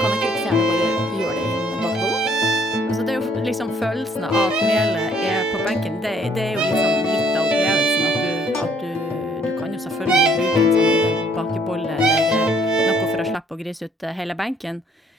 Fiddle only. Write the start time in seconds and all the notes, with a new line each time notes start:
Already playing: C5
0.22 G4
0.53 C5
1.18 C5
1.82 E5
1.96 G5
2.27 A5
4.32 C5
4.50 E5
4.97 A4
5.12 G4
5.29 A4
6.56 E5
6.74 E5
7.05 E5
7.51 D5
10.09 G5
10.26 E5
10.40 C5
10.56 A4
10.73 A4
12.00 G5
12.17 E5
12.32 C5
12.47 A4
12.65 A4